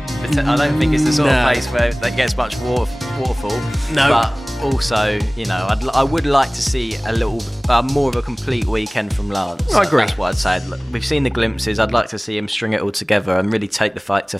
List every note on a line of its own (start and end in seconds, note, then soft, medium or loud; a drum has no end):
0.00 2.72 C3 medium
0.00 6.72 C3 medium
0.00 2.73 G3 medium
0.00 1.03 D#4 loud
0.00 2.72 D#4 loud
0.00 2.76 D#4 medium
0.00 1.03 G4 medium
0.00 1.03 C5 loud
0.00 4.11 C5 medium
0.00 6.67 F5 medium
0.00 3.37 C6 medium
0.07 0.29 A#1 medium
0.07 0.16 C4 loud
0.07 0.16 C5 medium
0.07 mid tom medium
0.07 open hi-hat loud
0.07 tambourine medium
0.07 tambourine loud
0.20 0.24 C4 medium
0.20 0.24 C5 medium
0.20 tambourine soft
0.32 0.38 C5 medium
0.32 0.38 C6 medium
0.32 finger snap loud
0.32 kick loud
0.32 snare loud
0.32 tambourine medium
0.45 0.50 C4 loud
0.45 0.50 C5 medium
0.45 snare medium
0.45 tambourine soft
0.45 low woodblock medium
0.57 0.77 C2 medium
0.57 0.65 C5 loud
0.57 0.65 C6 medium
0.57 open hi-hat loud
0.57 tambourine loud
0.57 tambourine medium
0.70 mid tom medium
0.70 tambourine soft
0.81 0.87 C4 loud
0.81 0.87 C5 medium
0.81 kick loud
0.81 tambourine medium
0.93 1.02 D#4 medium
0.93 1.02 D#5 medium
0.93 snare soft
0.93 tambourine soft
1.05 1.26 C2 loud
1.05 1.14 C4 loud
1.05 1.52 D#4 medium
1.05 1.52 G4 medium
1.05 1.14 C5 medium
1.05 1.52 C5 loud
1.05 open hi-hat loud
1.05 tambourine loud
1.05 tambourine medium
1.05 low woodblock medium
1.18 1.23 C5 medium
1.18 1.23 C6 medium
1.18 tambourine soft
1.29 1.33 C4 medium
1.29 1.33 C5 medium
1.29 kick loud
1.29 snare loud
1.29 mid tom medium
1.29 tambourine medium
1.42 1.48 C4 loud
1.42 1.48 C5 medium
1.54 1.75 C2 medium
1.54 1.60 G4 medium
1.54 1.60 G5 medium
1.54 snare soft
1.54 open hi-hat loud
1.54 tambourine loud
1.54 tambourine medium
1.67 1.75 C5 medium
1.67 1.75 C6 medium
1.67 closed hi-hat soft
1.67 tambourine soft
1.67 low woodblock medium
1.79 1.84 C4 loud
1.79 1.84 C5 medium
1.79 kick loud
1.79 tambourine medium
1.91 closed hi-hat soft
1.91 mid tom medium
1.91 open hi-hat medium
2.02 2.24 A#1 medium
2.02 2.09 G3 loud
2.02 2.09 G4 medium
2.02 snare soft
2.02 open hi-hat loud
2.02 tambourine medium
2.16 2.19 C5 medium
2.16 2.19 C6 medium
2.16 tambourine soft
2.27 2.36 G3 medium
2.27 2.36 G4 medium
2.27 finger snap loud
2.27 kick loud
2.27 snare loud
2.27 tambourine medium
2.27 low woodblock medium
2.40 2.45 C4 medium
2.40 2.45 C5 medium
2.40 closed hi-hat soft
2.40 tambourine soft
2.51 2.73 C2 medium
2.51 2.60 D#4 medium
2.51 2.60 D#5 medium
2.51 mid tom medium
2.51 open hi-hat loud
2.51 tambourine medium
2.53 tambourine medium
2.64 2.68 D#4 loud
2.64 2.68 D#5 medium
2.64 snare medium
2.64 tambourine soft
2.76 4.70 D3 medium
2.76 4.70 A#3 medium
2.76 2.82 C4 loud
2.76 6.67 D4 medium
2.76 4.70 F4 medium
2.76 2.82 C5 medium
2.76 kick loud
2.76 ride medium
2.76 tambourine medium
2.76 low woodblock medium
2.89 2.97 D4 medium
2.89 2.97 D5 medium
2.89 snare soft
2.89 tambourine soft
2.93 6.67 A#4 medium
3.00 3.21 A#1 medium
3.00 3.09 C4 loud
3.00 3.15 D4 loud
3.00 3.15 F4 medium
3.00 3.15 A#4 loud
3.00 3.09 C5 medium
3.00 mid tom loud
3.00 open hi-hat loud
3.00 tambourine medium
3.13 3.18 C5 medium
3.13 3.18 C6 medium
3.13 tambourine soft
3.25 3.28 C4 medium
3.25 3.28 C5 medium
3.25 kick loud
3.25 snare loud
3.25 ride medium
3.25 tambourine loud
3.25 tambourine soft
3.37 3.43 C4 loud
3.37 3.43 C5 medium
3.37 low woodblock medium
3.49 3.70 A#1 medium
3.49 4.93 D4 medium
3.49 4.93 F4 medium
3.49 3.55 G4 medium
3.49 4.93 A#4 loud
3.49 3.55 G5 medium
3.49 open hi-hat loud
3.49 tambourine loud
3.49 tambourine medium
3.62 3.70 C5 medium
3.62 3.70 C6 medium
3.62 closed hi-hat soft
3.62 mid tom medium
3.62 tambourine soft
3.74 3.79 C4 loud
3.74 kick loud
3.74 ride medium
3.74 tambourine medium
3.80 6.67 A#5 medium
3.98 4.19 G#1 medium
3.98 4.06 C4 loud
3.98 4.06 C5 medium
3.98 open hi-hat loud
3.98 tambourine medium
3.98 low woodblock medium
4.11 4.14 C4 medium
4.11 4.14 C5 medium
4.11 tambourine soft
4.23 4.28 C5 medium
4.23 4.28 C6 medium
4.23 finger snap loud
4.23 kick loud
4.23 snare loud
4.23 mid tom loud
4.23 ride medium
4.23 tambourine medium
4.35 4.40 C4 loud
4.35 4.40 C5 medium
4.35 snare soft
4.35 tambourine soft
4.47 4.68 A#1 medium
4.47 4.55 C5 loud
4.47 4.55 C6 medium
4.47 open hi-hat loud
4.47 tambourine medium
4.59 tambourine soft
4.59 low woodblock medium
4.71 kick loud
4.71 ride medium
4.71 tambourine medium
4.84 snare soft
4.84 mid tom loud
4.84 tambourine soft
4.96 5.16 A#1 loud
4.96 open hi-hat loud
4.96 tambourine medium
5.08 tambourine soft
5.20 kick loud
5.20 snare loud
5.20 ride medium
5.20 tambourine medium
5.20 low woodblock medium
5.44 5.65 A#1 medium
5.44 snare medium
5.44 mid tom loud
5.44 open hi-hat loud
5.44 tambourine medium
5.58 closed hi-hat soft
5.58 tambourine soft
5.69 kick loud
5.69 ride medium
5.69 tambourine medium
5.82 closed hi-hat soft
5.82 open hi-hat medium
5.82 low woodblock medium
5.93 6.14 G#1 medium
5.93 snare soft
5.93 open hi-hat loud
5.93 tambourine loud
5.93 tambourine medium
6.06 mid tom loud
6.06 tambourine soft
6.17 finger snap loud
6.17 kick loud
6.17 snare loud
6.17 ride medium
6.17 tambourine soft
6.17 tambourine loud
6.30 closed hi-hat soft
6.30 tambourine soft
6.42 6.63 A#1 medium
6.42 open hi-hat loud
6.42 tambourine medium
6.42 tambourine loud
6.42 low woodblock medium
6.54 snare medium
6.54 tambourine soft
6.67 kick loud
6.67 mid tom loud
6.67 ride medium
6.67 tambourine medium
6.79 snare soft
6.79 tambourine soft
6.91 7.12 G#1 loud
6.91 open hi-hat loud
6.91 tambourine medium
7.03 tambourine soft
7.03 low woodblock medium
7.15 kick loud
7.15 snare loud
7.15 ride medium
7.15 tambourine soft
7.15 tambourine medium
7.28 mid tom loud
7.39 7.60 G#1 medium
7.39 open hi-hat loud
7.39 tambourine medium
7.52 closed hi-hat soft
7.52 tambourine soft
7.64 kick loud
7.64 ride medium
7.64 tambourine medium
7.64 low woodblock medium
7.89 8.09 D#1 medium
7.89 mid tom loud
7.89 open hi-hat loud
7.89 tambourine loud
7.89 tambourine medium
8.02 tambourine soft
8.13 finger snap loud
8.13 kick loud
8.13 snare loud
8.13 ride medium
8.13 tambourine loud
8.13 tambourine medium
8.26 snare soft
8.26 tambourine soft
8.26 low woodblock medium
8.37 8.58 G#1 medium
8.37 open hi-hat loud
8.37 tambourine medium
8.50 mid tom loud
8.50 tambourine soft
8.62 kick loud
8.62 ride medium
8.62 tambourine medium
8.74 snare soft
8.86 snare loud
8.86 open hi-hat loud
8.86 tambourine medium
8.86 low woodblock medium
9.10 kick loud
9.10 snare loud
9.10 mid tom loud
9.10 ride medium
9.10 tambourine medium
9.34 snare medium
9.34 open hi-hat loud
9.34 tambourine medium
9.47 closed hi-hat soft
9.47 low woodblock medium
9.59 kick loud
9.59 ride medium
9.59 tambourine medium
9.72 closed hi-hat soft
9.72 mid tom loud
9.72 open hi-hat medium
9.84 snare medium
9.84 open hi-hat loud
9.84 tambourine medium
10.07 finger snap loud
10.07 kick loud
10.07 snare loud
10.07 ride medium
10.07 tambourine medium
10.07 low woodblock medium
10.20 snare loud
10.20 tambourine medium
10.32 11.99 C2 loud
10.32 kick loud
10.32 crash medium